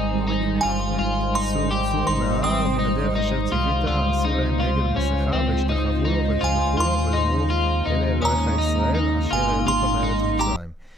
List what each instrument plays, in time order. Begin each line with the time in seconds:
Already playing: sub bass G#1, ambient pad D#3 G3 G#3 C5, clean electric guitar D#4, synth bell G#5
0.27 clean electric guitar D#4
0.61 sub bass G1, clean electric guitar F4, synth bell G#5
0.99 sub bass G#1, clean electric guitar F4
1.35 clean electric guitar D#4, synth bell C6
1.71 clean electric guitar G4
2.07 sub bass G#1, clean electric guitar D#4, synth bell C6
2.43 sub bass G#1, clean electric guitar C4, synth bell D#6
2.79 clean electric guitar D#4
3.15 clean electric guitar D#4
3.52 sub bass C2, clean electric guitar F4
3.87 sub bass C#2, ambient pad C#3 F4, clean electric guitar F4
4.25 clean electric guitar D#4
4.60 clean electric guitar F4
4.96 sub bass C#2, clean electric guitar C#4
5.33 sub bass C#2, clean electric guitar C4
5.69 clean electric guitar D#4
6.05 clean electric guitar D#4
6.41 sub bass C#2, clean electric guitar F4, synth bell G#5
6.77 sub bass D#2, ambient pad C#3 A#3 D#4, clean electric guitar F4, synth bell C6
7.13 clean electric guitar D#4
7.50 clean electric guitar F4
7.86 sub bass D#2, clean electric guitar D#4
8.22 sub bass D#2, clean electric guitar C#4, synth bell A#5, glockenspiel D#6
8.58 clean electric guitar D#4
8.95 clean electric guitar D#4
9.31 sub bass G1, clean electric guitar F4, synth bell G#5
9.67 sub bass G#1, ambient pad C3 G3, clean electric guitar F4, synth bell C6
10.03 clean electric guitar D#4
10.39 clean electric guitar G4, synth bell A#5